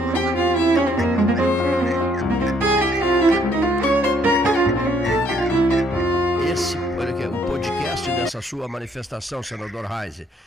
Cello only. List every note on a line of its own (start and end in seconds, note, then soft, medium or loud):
0.00 0.17 C4 loud
0.15 0.35 G4 loud
0.36 0.58 F4 loud
0.57 0.78 E4 loud
0.76 0.89 C#4 loud
0.87 0.99 C4 loud
0.97 1.17 A#3 loud
1.17 1.21 G#3 loud
1.28 1.32 A#3 loud
1.38 1.46 C4 loud
1.63 1.74 C#4 medium
1.73 1.83 C4 loud
1.82 1.92 A#3 medium
1.90 1.99 C4 loud
2.30 2.34 A#3 loud
2.41 2.49 C4 loud
2.61 2.82 G#4 loud
2.81 3.02 G4 loud
3.01 3.21 F4 loud
3.22 3.31 E4 loud
3.32 3.36 G4 loud
3.53 3.64 D#4 loud
3.62 3.85 F4 loud
3.83 4.02 C#5 loud
4.03 4.11 C5 loud
4.24 4.32 A#4 loud
4.45 4.49 G#4 loud
4.56 4.66 F4 loud
4.77 4.88 C4 medium
4.86 5.06 C#4 medium
5.07 5.15 A4 loud
5.28 5.33 G4 medium
5.39 5.49 F4 loud
5.49 5.70 E4 loud
5.70 5.78 E4 loud
5.92 6.77 F4 loud
7.32 7.36 A#3 medium
7.43 7.51 C4 medium
7.64 7.86 G#4 medium
7.84 8.06 G4 medium
8.05 8.28 F4 medium
8.26 8.29 D#4 medium